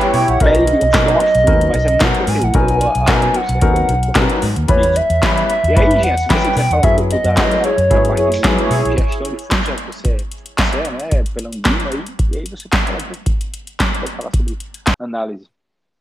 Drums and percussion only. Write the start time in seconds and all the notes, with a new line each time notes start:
0.01 closed hi-hat
0.14 open hi-hat
0.28 closed hi-hat
0.40 kick, closed hi-hat
0.55 closed hi-hat
0.67 closed hi-hat
0.81 closed hi-hat
0.94 kick, snare, clap, closed hi-hat
1.08 closed hi-hat
1.20 closed hi-hat
1.35 closed hi-hat
1.47 kick, closed hi-hat
1.61 closed hi-hat
1.74 closed hi-hat
1.88 closed hi-hat
2.00 kick, snare, clap, closed hi-hat
2.15 closed hi-hat
2.27 open hi-hat
2.41 closed hi-hat
2.54 kick, closed hi-hat
2.68 closed hi-hat
2.81 closed hi-hat
2.95 closed hi-hat
3.07 kick, snare, clap, closed hi-hat
3.22 closed hi-hat
3.34 closed hi-hat
3.49 closed hi-hat
3.61 kick, closed hi-hat
3.76 closed hi-hat
3.89 closed hi-hat
4.03 closed hi-hat
4.15 kick, snare, clap, closed hi-hat
4.29 closed hi-hat
4.42 open hi-hat
4.56 closed hi-hat
4.68 kick, closed hi-hat
4.83 closed hi-hat
4.96 closed hi-hat
5.10 closed hi-hat
5.23 kick, snare, clap, closed hi-hat
5.37 closed hi-hat
5.50 closed hi-hat
5.64 closed hi-hat
5.76 kick, closed hi-hat
5.91 closed hi-hat
6.03 closed hi-hat
6.17 closed hi-hat
6.30 kick, snare, clap, closed hi-hat
6.44 closed hi-hat
6.57 open hi-hat
6.71 closed hi-hat
6.83 kick, closed hi-hat
6.98 closed hi-hat
7.11 closed hi-hat
7.24 closed hi-hat
7.37 kick, snare, clap, closed hi-hat
7.51 closed hi-hat
7.64 closed hi-hat
7.78 closed hi-hat
7.91 kick, closed hi-hat
8.05 closed hi-hat
8.17 closed hi-hat
8.32 closed hi-hat
8.44 kick, snare, clap, closed hi-hat
8.58 closed hi-hat
8.71 open hi-hat
8.85 closed hi-hat
8.98 kick, closed hi-hat
9.12 closed hi-hat
9.25 closed hi-hat
9.39 closed hi-hat
9.51 kick, snare, clap, closed hi-hat
9.66 closed hi-hat
9.78 closed hi-hat
9.92 closed hi-hat
10.05 kick, closed hi-hat
10.19 closed hi-hat
10.31 closed hi-hat
10.46 closed hi-hat
10.58 kick, snare, clap, closed hi-hat
10.73 closed hi-hat
10.85 closed hi-hat
11.00 closed hi-hat
11.11 kick, closed hi-hat
11.26 closed hi-hat
11.39 closed hi-hat
11.52 closed hi-hat
11.65 kick, snare, clap, closed hi-hat
11.80 closed hi-hat
11.92 closed hi-hat
12.06 closed hi-hat
12.19 kick, closed hi-hat
12.33 closed hi-hat
12.46 closed hi-hat
12.60 closed hi-hat
12.72 kick, snare, clap, closed hi-hat
12.87 closed hi-hat
13.00 closed hi-hat
13.14 closed hi-hat
13.26 kick, closed hi-hat
13.41 closed hi-hat
13.54 closed hi-hat
13.67 closed hi-hat
13.80 kick, snare, clap, closed hi-hat
13.95 closed hi-hat
14.06 closed hi-hat
14.21 closed hi-hat
14.33 kick, closed hi-hat
14.48 closed hi-hat
14.60 closed hi-hat
14.74 closed hi-hat
14.87 kick, snare, clap, closed hi-hat